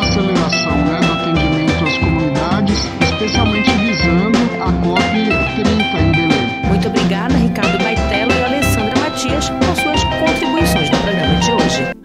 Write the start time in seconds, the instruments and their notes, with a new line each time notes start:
0.01 upright bass G1, steel-string acoustic guitar G2 D3 F3 B3 F4 G4, upright piano B4 D5 G5, clean electric guitar D5, kick, snare
0.11 snare
0.18 steel-string acoustic guitar F3 B3 F4 G4, upright piano B4 D5 G5, muted upright bass stroke, snare
0.35 upright bass B1, steel-string acoustic guitar F3 B3 F4 G4, upright piano B4 D5 G5, snare, hi-hat pedal
0.52 steel-string acoustic guitar F3 B3 F4 G4, upright piano B4 D5 G5, clean electric guitar E5, muted upright bass stroke, snare
0.68 upright bass D2, steel-string acoustic guitar G2 D3 F3 B3 F4 G4, upright piano B4 D5 G5, kick, snare
0.77 snare
0.84 steel-string acoustic guitar F3 B3 F4 G4, upright piano B4 D5 G5, muted upright bass stroke, snare
1.01 upright bass B1, steel-string acoustic guitar F3 B3 F4 G4, upright piano B4 D5 G5, clean electric guitar E5, snare, hi-hat pedal
1.17 steel-string acoustic guitar F3 B3 F4 G4, upright piano B4 D5 G5, muted upright bass stroke, snare
1.34 upright bass C2, steel-string acoustic guitar C3 G3 C4 E4 G4, upright piano C5 E5 G5, clean electric guitar D5, kick, snare
1.42 snare
1.51 steel-string acoustic guitar C4 E4 G4, upright piano C5 E5, muted upright bass stroke, snare
1.67 upright bass E2, steel-string acoustic guitar G3 C4 E4 G4, upright piano C5 E5 G5, clean electric guitar D5, snare, hi-hat pedal
1.83 steel-string acoustic guitar C4 E4 G4, upright piano C5 E5 G5, clean electric guitar C5, muted upright bass stroke, snare
1.93 snare
2.00 upright bass F2, steel-string acoustic guitar C3 G3 C4 E4 G4, upright piano C5 E5 G5, kick, snare
2.18 steel-string acoustic guitar C4 E4 G4, upright piano C5 E5 A5, muted upright bass stroke, snare
2.34 upright bass C2, steel-string acoustic guitar G3 C4 E4 G4, upright piano C5 E5 A5, snare, hi-hat pedal
2.50 steel-string acoustic guitar C4 E4 G4, upright piano C5 E5 G5, muted upright bass stroke, floor tom
2.67 upright bass C2, steel-string acoustic guitar C3 G3 C4 E4 G4, kick, snare, crash
2.76 snare
2.84 steel-string acoustic guitar C4 E4 G4, muted upright bass stroke, snare
3.00 upright bass E2, steel-string acoustic guitar G3 C4 E4, clean electric guitar G5, snare, hi-hat pedal
3.12 clean electric guitar D#5
3.17 steel-string acoustic guitar C4 E4 G4, muted upright bass stroke, snare
3.24 clean electric guitar C5, snare
3.34 upright bass G2, steel-string acoustic guitar C3 G3 C4 E4 G4, clean electric guitar G5, kick, snare
3.46 clean electric guitar D#5
3.50 steel-string acoustic guitar C4 E4 G4, muted upright bass stroke, snare
3.55 clean electric guitar C5
3.67 upright bass E2, steel-string acoustic guitar G3 C4 E4 G4, clean electric guitar G5, snare, hi-hat pedal
3.78 clean electric guitar D#5
3.83 steel-string acoustic guitar C4 E4 G4, muted upright bass stroke, snare
3.89 clean electric guitar C5, snare
4.00 upright bass F1, steel-string acoustic guitar F3 C4 F4 A4, clean electric guitar C5, kick, snare
4.09 snare
4.16 steel-string acoustic guitar C4 F4 A4, muted upright bass stroke, snare
4.33 upright bass A1, steel-string acoustic guitar F3 C4 F4 A4, snare, hi-hat pedal
4.49 steel-string acoustic guitar C4 F4 A4, muted upright bass stroke, snare
4.65 upright bass A1, steel-string acoustic guitar F3 C4 F4 A4, kick, snare
4.82 steel-string acoustic guitar C4 F4 A4, muted upright bass stroke, snare
4.97 upright bass F1, steel-string acoustic guitar F3 C4 F4 A4, clean electric guitar F5, snare, hi-hat pedal
5.14 steel-string acoustic guitar C4 F4 A4, clean electric guitar G5, muted upright bass stroke, snare
5.24 snare
5.31 upright bass C2, steel-string acoustic guitar C3 G3 C4 E4 G4, clean electric guitar E5, kick, snare
5.40 snare
5.47 steel-string acoustic guitar E4 G4, clean electric guitar G5, muted upright bass stroke, snare
5.51 steel-string acoustic guitar C4
5.62 upright bass E2, steel-string acoustic guitar G3 C4, clean electric guitar E5, snare, hi-hat pedal
5.67 steel-string acoustic guitar E4 G4
5.80 steel-string acoustic guitar C4 E4 G4, clean electric guitar G5, muted upright bass stroke, snare
5.96 upright bass G2, steel-string acoustic guitar C3 G3 C4 E4 G4, clean electric guitar E5, kick, snare
6.14 steel-string acoustic guitar C4 E4 G4, clean electric guitar G5, muted upright bass stroke, snare
6.30 upright bass F#1, steel-string acoustic guitar G3 C4 E4 G4, clean electric guitar G5, snare, hi-hat pedal
6.46 steel-string acoustic guitar C4 E4 G4, muted upright bass stroke, snare
6.63 upright bass G1, steel-string acoustic guitar G2 D3 F3 B3 F4 G4, kick, snare
6.71 snare
6.79 steel-string acoustic guitar F3 B3 F4 G4, muted upright bass stroke, snare
6.96 upright bass B1, steel-string acoustic guitar F3 B3 F4 G4, snare, hi-hat pedal
7.13 steel-string acoustic guitar B3 F4 G4, muted upright bass stroke, snare
7.17 steel-string acoustic guitar F3
7.29 upright bass C2, steel-string acoustic guitar G2 D3 F3 B3 F4 G4, kick, snare
7.46 steel-string acoustic guitar F3 B3 F4 G4, muted upright bass stroke
7.62 upright bass B1, steel-string acoustic guitar F3 B3 F4 G4, clean electric guitar F5, snare, hi-hat pedal
7.78 steel-string acoustic guitar F3 B3 F4 G4, clean electric guitar G5, muted upright bass stroke, snare
7.96 upright bass C2, steel-string acoustic guitar C3 G3 C4 E4 G4, upright piano C5 E5 G5, clean electric guitar E5, kick, snare, splash
8.04 snare
8.12 steel-string acoustic guitar C4 E4 G4, upright piano C5 E5 A5, clean electric guitar G5, muted upright bass stroke, snare
8.28 upright bass E2, steel-string acoustic guitar G3 C4 E4, upright piano C5 E5 G5, clean electric guitar E5, snare, hi-hat pedal
8.45 steel-string acoustic guitar C4 E4 G4, upright piano C5 E5 G5, clean electric guitar G5, muted upright bass stroke, snare
8.54 snare
8.61 upright bass G2, steel-string acoustic guitar C3 G3 C4 E4 G4, upright piano C5 E5 G5, clean electric guitar E5, kick, snare
8.71 snare
8.78 steel-string acoustic guitar C4 E4 G4, upright piano C5 E5 G5, clean electric guitar G5, muted upright bass stroke, snare
8.94 upright bass A2, steel-string acoustic guitar G3 C4 E4 G4, upright piano C5 E5 A5, clean electric guitar E5, snare, hi-hat pedal
9.11 steel-string acoustic guitar C4 E4 G4, upright piano C5 E5 G5, muted upright bass stroke, snare
9.28 upright bass C2, steel-string acoustic guitar C3 G3 C4 E4 G4, upright piano C5 E5 G5, kick, snare
9.37 snare
9.44 steel-string acoustic guitar C4 E4 G4, upright piano C5 E5 G5, muted upright bass stroke, snare
9.60 upright bass E2, steel-string acoustic guitar G3 C4 E4 G4, upright piano C5 E5 A5, snare, hi-hat pedal
9.77 steel-string acoustic guitar C4 E4 G4, upright piano C5 E5 G5, clean electric guitar G5, muted upright bass stroke, snare
9.93 upright bass F2, steel-string acoustic guitar C3 G3 C4 E4 G4, upright piano C5 E5 A5, clean electric guitar A#5, kick, snare
10.03 snare
10.09 steel-string acoustic guitar C4 E4 G4, upright piano C5 E5 G5, clean electric guitar D#5, muted upright bass stroke, snare
10.25 upright bass C2, steel-string acoustic guitar G3 C4 E4, upright piano C5 E5 G5, clean electric guitar G5, snare, hi-hat pedal
10.42 steel-string acoustic guitar C4 E4 G4, upright piano C5 E5 G5, clean electric guitar A#5, muted upright bass stroke, snare
10.57 upright bass G1, steel-string acoustic guitar G2 D3 F3 B3 F4 G4, upright piano B4 D5 G5, clean electric guitar D#5, kick, snare
10.69 snare
10.76 steel-string acoustic guitar F3 B3 F4 G4, upright piano B4 D5 G5, clean electric guitar G5, muted upright bass stroke, snare
10.91 upright bass B1, steel-string acoustic guitar F3 B3 F4 G4, upright piano B4 D5 F5, clean electric guitar A#5, snare, hi-hat pedal
11.07 steel-string acoustic guitar G4, upright piano B4 D5 G5, clean electric guitar D#5, muted upright bass stroke, snare
11.11 steel-string acoustic guitar F3 B3 F4
11.18 snare
11.23 upright bass D2, steel-string acoustic guitar G2 D3 F3 B3 F4 G4, upright piano B4 D5 G5, clean electric guitar G5, kick, snare
11.35 snare
11.41 steel-string acoustic guitar F3 B3 F4 G4, upright piano B4 D5 G5, clean electric guitar A#5, muted upright bass stroke, snare
11.58 upright bass B1, steel-string acoustic guitar F3 B3 F4, upright piano B4 D5 G5, clean electric guitar D#5, snare, hi-hat pedal
11.74 steel-string acoustic guitar B3 F4 G4, upright piano B4 D5 F5, clean electric guitar C5, muted upright bass stroke, snare
11.78 steel-string acoustic guitar F3
11.84 snare